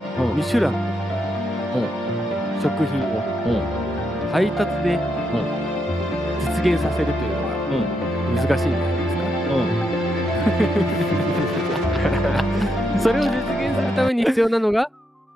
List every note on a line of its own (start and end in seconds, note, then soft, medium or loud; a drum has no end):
0.00 0.16 F3 medium
0.00 1.12 G3 medium
0.00 4.17 G3 medium
0.00 0.87 D4 medium
0.00 7.98 D4 medium
0.00 4.17 F4 medium
0.00 4.17 A#4 medium
0.00 0.14 C5 medium
0.04 0.10 D4 medium
0.16 0.32 F2 medium
0.16 0.38 F3 loud
0.28 0.37 G4 medium
0.38 1.77 G2 medium
0.38 0.63 F3 medium
0.38 0.76 D5 medium
0.38 0.46 G5 medium
0.64 0.70 D4 medium
0.73 1.12 F5 medium
0.87 1.10 D4 medium
0.87 0.96 G4 medium
1.00 1.05 G5 loud
1.10 1.25 G3 medium
1.10 1.60 E5 medium
1.24 1.29 D4 medium
1.35 1.58 A#3 medium
1.48 1.56 G4 medium
1.58 1.81 D4 medium
1.58 1.83 D5 medium
1.58 1.65 G5 medium
1.83 2.06 D4 medium
1.83 1.89 D4 medium
1.83 2.05 C5 medium
2.07 2.23 A#2 medium
2.07 2.30 F3 medium
2.07 2.15 G4 medium
2.19 2.24 G5 medium
2.30 3.67 G2 medium
2.30 2.53 G3 medium
2.30 2.68 D5 medium
2.43 2.48 D4 medium
2.55 2.77 D4 medium
2.66 2.75 G4 medium
2.66 3.03 F5 medium
2.79 3.01 D4 medium
2.79 2.84 G5 medium
3.01 3.25 G3 medium
3.01 3.08 D4 medium
3.01 3.51 E5 loud
3.26 3.49 F3 medium
3.26 3.34 G4 medium
3.38 3.44 G5 loud
3.49 3.91 D2 medium
3.49 3.73 G4 medium
3.49 3.74 D5 medium
3.62 3.67 D4 medium
3.72 3.88 A#3 medium
3.72 3.95 C5 medium
3.86 3.94 G4 medium
3.98 4.14 A2 medium
3.98 4.21 A#3 medium
3.98 4.03 G5 loud
4.21 5.58 D2 medium
4.21 7.98 D3 medium
4.21 4.44 F3 medium
4.21 4.27 D4 medium
4.21 7.99 F4 medium
4.21 7.98 C5 medium
4.21 4.58 D5 loud
4.21 riser medium
4.34 4.39 F4 medium
4.46 4.53 G4 medium
4.57 4.94 F5 medium
4.57 4.63 G5 medium
4.69 4.92 D4 medium
4.81 4.87 D4 medium
4.91 5.07 A3 medium
4.91 4.98 F4 medium
4.91 5.41 E5 medium
5.05 5.13 G4 medium
5.16 5.39 F3 medium
5.16 5.22 D4 medium
5.29 5.34 F4 medium
5.40 5.49 G4 medium
5.40 5.65 D5 medium
5.53 5.58 G5 medium
5.63 5.87 D4 medium
5.63 5.86 C5 medium
5.76 5.82 D4 medium
5.88 6.04 F2 medium
5.88 6.02 A3 medium
5.88 5.94 F4 medium
6.00 6.08 G4 medium
6.11 7.49 D2 loud
6.11 6.34 F3 medium
6.11 6.17 D4 medium
6.11 6.48 D5 medium
6.24 6.29 F4 medium
6.36 6.44 G4 medium
6.46 6.84 F5 loud
6.46 6.53 G5 medium
6.59 6.82 D4 medium
6.72 6.77 D4 medium
6.82 6.97 A3 medium
6.82 6.89 F4 medium
6.82 7.32 E5 medium
6.96 7.03 G4 medium
7.07 7.30 F3 medium
7.07 7.13 D4 medium
7.20 7.25 F4 medium
7.30 7.39 G4 medium
7.30 7.55 D5 medium
7.43 7.48 G5 loud
7.54 7.77 D4 medium
7.54 7.76 C5 medium
7.67 7.72 D4 medium
7.79 7.95 C2 medium
7.79 7.92 A3 medium
7.79 7.84 F4 medium
7.90 7.98 G4 medium
8.01 9.39 F2 loud
8.01 8.25 F3 medium
8.01 11.80 F3 medium
8.01 11.80 C4 medium
8.01 8.08 D4 medium
8.01 11.80 E4 medium
8.01 11.80 A4 medium
8.01 8.39 C5 loud
8.15 8.20 F4 medium
8.27 8.35 G4 medium
8.37 8.74 E5 loud
8.37 8.44 G5 loud
8.50 8.73 F3 loud
8.50 8.55 D4 medium
8.62 8.67 F4 medium
8.71 8.82 G4 medium
8.71 9.22 D5 loud
8.86 8.91 G5 loud
8.98 9.20 F3 loud
8.98 9.03 D4 medium
9.10 9.15 F4 medium
9.19 9.29 G4 medium
9.19 9.45 C5 medium
9.33 9.39 G5 loud
9.44 9.68 F3 loud
9.44 9.51 D4 medium
9.44 9.67 A#4 medium
9.57 9.62 F4 medium
9.69 9.85 A2 medium
9.69 9.77 G4 medium
9.81 9.86 G5 loud
9.92 11.29 F2 loud
9.92 10.15 F3 loud
9.92 9.98 D4 medium
9.92 10.30 C5 loud
10.05 10.10 F4 medium
10.16 10.38 F3 loud
10.16 10.22 D4 medium
10.28 10.34 F4 medium
10.28 10.65 E5 loud
10.40 10.62 F3 loud
10.40 10.46 D4 medium
10.53 10.58 F4 medium
10.63 10.86 F3 loud
10.63 10.70 D4 medium
10.63 11.13 D5 loud
10.76 10.82 F4 medium
10.87 11.09 F3 loud
10.87 10.94 D4 medium
11.01 11.06 F4 medium
11.10 11.28 G2 loud
11.10 11.33 F3 loud
11.10 11.17 D4 medium
11.10 11.36 C5 medium
11.25 11.30 F4 medium
11.34 11.57 F3 loud
11.34 11.41 D4 medium
11.34 11.57 A4 medium
11.48 11.53 F4 medium
11.59 11.81 F3 loud
11.59 11.65 D4 medium
11.71 11.77 F4 medium
11.82 13.20 G2 loud
11.82 12.05 F3 medium
11.82 14.09 G3 medium
11.82 14.09 D4 medium
11.82 14.09 F4 medium
11.82 11.89 F4 medium
11.82 14.09 A#4 medium
11.82 12.20 E5 medium
11.82 sub drop medium
11.95 12.03 G4 medium
12.07 12.12 G5 medium
12.18 12.52 D5 medium
12.30 12.53 D4 medium
12.30 12.36 D4 medium
12.42 12.48 F4 medium
12.53 12.68 G3 medium
12.53 12.63 G4 medium
12.53 12.79 D5 medium
12.66 12.72 G5 loud
12.77 13.01 A#3 medium
12.77 13.51 F5 loud
12.90 12.95 D4 medium
13.01 13.23 D4 medium
13.01 13.07 F4 medium
13.14 13.22 G4 medium
13.25 13.48 D4 loud
13.25 13.31 G5 loud
13.48 13.66 A#2 medium
13.48 13.72 F3 loud
13.48 13.55 D4 medium
13.48 13.98 E5 medium
13.61 13.67 F4 medium
13.73 14.09 G2 medium
13.73 13.96 G3 loud
13.73 13.82 G4 medium
13.85 13.91 G5 loud
13.96 14.09 D4 medium
13.96 14.09 D5 loud